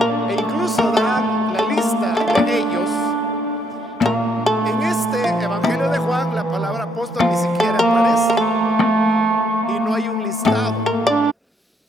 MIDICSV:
0, 0, Header, 1, 5, 480
1, 0, Start_track
1, 0, Tempo, 792602
1, 471, Time_signature, 2, 2, 24, 8
1, 1436, Tempo, 826446
1, 2876, Tempo, 790514
1, 5276, Tempo, 828729
1, 6732, End_track
2, 0, Start_track
2, 0, Title_t, "Shamisen"
2, 0, Program_c, 0, 106
2, 6, Note_on_c, 0, 70, 75
2, 133, Note_off_c, 0, 70, 0
2, 133, Note_on_c, 0, 69, 75
2, 222, Note_off_c, 0, 69, 0
2, 231, Note_on_c, 0, 69, 66
2, 453, Note_off_c, 0, 69, 0
2, 476, Note_on_c, 0, 70, 78
2, 583, Note_off_c, 0, 70, 0
2, 586, Note_on_c, 0, 69, 78
2, 922, Note_off_c, 0, 69, 0
2, 962, Note_on_c, 0, 69, 72
2, 1067, Note_off_c, 0, 69, 0
2, 1075, Note_on_c, 0, 70, 64
2, 1299, Note_off_c, 0, 70, 0
2, 1302, Note_on_c, 0, 58, 33
2, 1313, Note_on_c, 0, 69, 64
2, 1332, Note_off_c, 0, 58, 0
2, 1335, Note_on_c, 0, 62, 38
2, 1339, Note_on_c, 0, 64, 43
2, 1376, Note_off_c, 0, 64, 0
2, 1379, Note_on_c, 0, 65, 48
2, 1387, Note_off_c, 0, 69, 0
2, 1392, Note_on_c, 0, 70, 54
2, 1396, Note_on_c, 0, 69, 39
2, 1417, Note_off_c, 0, 62, 0
2, 1423, Note_off_c, 0, 70, 0
2, 1425, Note_on_c, 0, 74, 80
2, 1459, Note_off_c, 0, 65, 0
2, 1477, Note_off_c, 0, 69, 0
2, 2127, Note_off_c, 0, 74, 0
2, 2415, Note_on_c, 0, 70, 89
2, 2631, Note_off_c, 0, 70, 0
2, 2651, Note_on_c, 0, 69, 85
2, 3101, Note_off_c, 0, 69, 0
2, 3113, Note_on_c, 0, 65, 63
2, 3339, Note_off_c, 0, 65, 0
2, 3358, Note_on_c, 0, 64, 75
2, 4045, Note_off_c, 0, 64, 0
2, 4306, Note_on_c, 0, 65, 79
2, 4529, Note_off_c, 0, 65, 0
2, 4545, Note_on_c, 0, 69, 89
2, 4658, Note_off_c, 0, 69, 0
2, 4662, Note_on_c, 0, 70, 103
2, 4962, Note_off_c, 0, 70, 0
2, 4969, Note_on_c, 0, 70, 68
2, 5012, Note_off_c, 0, 70, 0
2, 5015, Note_on_c, 0, 69, 80
2, 5969, Note_off_c, 0, 69, 0
2, 6245, Note_on_c, 0, 69, 71
2, 6396, Note_off_c, 0, 69, 0
2, 6396, Note_on_c, 0, 65, 71
2, 6465, Note_off_c, 0, 65, 0
2, 6469, Note_on_c, 0, 70, 74
2, 6584, Note_off_c, 0, 70, 0
2, 6587, Note_on_c, 0, 74, 93
2, 6732, Note_off_c, 0, 74, 0
2, 6732, End_track
3, 0, Start_track
3, 0, Title_t, "Bass clarinet"
3, 0, Program_c, 1, 71
3, 0, Note_on_c, 1, 58, 63
3, 208, Note_off_c, 1, 58, 0
3, 237, Note_on_c, 1, 57, 57
3, 456, Note_off_c, 1, 57, 0
3, 465, Note_on_c, 1, 58, 64
3, 579, Note_off_c, 1, 58, 0
3, 588, Note_on_c, 1, 57, 71
3, 923, Note_off_c, 1, 57, 0
3, 953, Note_on_c, 1, 57, 63
3, 1025, Note_off_c, 1, 57, 0
3, 1030, Note_on_c, 1, 62, 46
3, 1056, Note_on_c, 1, 58, 67
3, 1066, Note_off_c, 1, 62, 0
3, 1301, Note_off_c, 1, 58, 0
3, 1305, Note_on_c, 1, 57, 53
3, 1423, Note_off_c, 1, 57, 0
3, 1426, Note_on_c, 1, 62, 69
3, 2127, Note_off_c, 1, 62, 0
3, 2400, Note_on_c, 1, 58, 69
3, 2624, Note_off_c, 1, 58, 0
3, 2641, Note_on_c, 1, 57, 73
3, 3096, Note_off_c, 1, 57, 0
3, 3123, Note_on_c, 1, 53, 57
3, 3344, Note_off_c, 1, 53, 0
3, 3363, Note_on_c, 1, 52, 67
3, 3811, Note_off_c, 1, 52, 0
3, 3831, Note_on_c, 1, 52, 58
3, 3977, Note_off_c, 1, 52, 0
3, 3977, Note_on_c, 1, 50, 58
3, 4052, Note_off_c, 1, 50, 0
3, 4304, Note_on_c, 1, 53, 75
3, 4529, Note_off_c, 1, 53, 0
3, 4556, Note_on_c, 1, 57, 80
3, 4663, Note_off_c, 1, 57, 0
3, 4675, Note_on_c, 1, 58, 98
3, 5009, Note_off_c, 1, 58, 0
3, 5030, Note_on_c, 1, 57, 90
3, 5734, Note_off_c, 1, 57, 0
3, 5758, Note_on_c, 1, 58, 61
3, 5983, Note_off_c, 1, 58, 0
3, 6211, Note_on_c, 1, 58, 44
3, 6241, Note_on_c, 1, 57, 64
3, 6250, Note_off_c, 1, 58, 0
3, 6479, Note_off_c, 1, 57, 0
3, 6498, Note_on_c, 1, 58, 62
3, 6599, Note_off_c, 1, 58, 0
3, 6604, Note_on_c, 1, 62, 85
3, 6732, Note_off_c, 1, 62, 0
3, 6732, End_track
4, 0, Start_track
4, 0, Title_t, "Koto"
4, 0, Program_c, 2, 107
4, 0, Note_on_c, 2, 46, 53
4, 941, Note_off_c, 2, 46, 0
4, 2392, Note_on_c, 2, 46, 47
4, 3830, Note_off_c, 2, 46, 0
4, 6230, Note_on_c, 2, 45, 50
4, 6732, Note_off_c, 2, 45, 0
4, 6732, End_track
5, 0, Start_track
5, 0, Title_t, "Taiko and cinematic ensemble drums"
5, 474, Note_on_c, 9, 37, 50
5, 474, Note_on_c, 9, 48, 51
5, 535, Note_off_c, 9, 37, 0
5, 535, Note_off_c, 9, 48, 0
5, 711, Note_on_c, 9, 48, 31
5, 771, Note_off_c, 9, 48, 0
5, 1438, Note_on_c, 9, 37, 60
5, 1438, Note_on_c, 9, 48, 61
5, 1496, Note_off_c, 9, 37, 0
5, 1496, Note_off_c, 9, 48, 0
5, 1669, Note_on_c, 9, 37, 29
5, 1727, Note_off_c, 9, 37, 0
5, 2388, Note_on_c, 9, 37, 49
5, 2388, Note_on_c, 9, 48, 51
5, 2446, Note_off_c, 9, 37, 0
5, 2446, Note_off_c, 9, 48, 0
5, 3353, Note_on_c, 9, 37, 55
5, 3353, Note_on_c, 9, 48, 59
5, 3414, Note_off_c, 9, 37, 0
5, 3414, Note_off_c, 9, 48, 0
5, 4302, Note_on_c, 9, 37, 61
5, 4302, Note_on_c, 9, 48, 60
5, 4363, Note_off_c, 9, 37, 0
5, 4363, Note_off_c, 9, 48, 0
5, 5270, Note_on_c, 9, 37, 59
5, 5270, Note_on_c, 9, 48, 58
5, 5328, Note_off_c, 9, 37, 0
5, 5328, Note_off_c, 9, 48, 0
5, 6239, Note_on_c, 9, 37, 61
5, 6239, Note_on_c, 9, 48, 55
5, 6296, Note_off_c, 9, 37, 0
5, 6296, Note_off_c, 9, 48, 0
5, 6732, End_track
0, 0, End_of_file